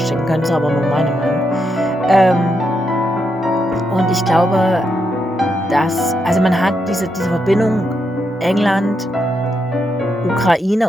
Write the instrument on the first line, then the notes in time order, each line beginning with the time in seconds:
grand piano
Already playing: B2 F#3 E4 B4 C#5
0.14 A#3 E4
0.42 B2 B4
0.69 F#3 D4 C#5
0.83 D5
0.96 B3 D4 E5
1.22 B3 D4 D5
1.51 F#3 D4
1.76 B3 D4 E5
2.00 B2 F#5
2.31 G3 E4 G5
2.60 C#4 E4 A5
2.88 C#4 E4 B5
3.16 G3 E4
3.43 C#4 E4 A#5
3.71 A#2
3.99 F#3 F#4 F#5
4.27 C#4 F#4 G5
4.54 A2 A5
4.83 F#3 D#4
5.12 B3 D#4
5.39 G2 G5
5.69 E3 E4
5.98 B3 E4 F#5
6.28 F#2 E5
6.58 F#3 C#4
6.88 A#3 C#4 C#5
7.20 B2 B4
7.53 F#3 D4
7.84 B3 D4
8.17 B3 D4
8.50 F#3 D4
8.83 B3 D4
9.13 B2 E5
9.44 B3
9.72 B3 D4 D5
9.99 A#2 C#5
10.29 G3 A#4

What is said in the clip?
schicken können. Das ist aber nur meine Meinung. Ähm, und ich glaube, dass, also man hat diese, diese Verbindung England, Ukraine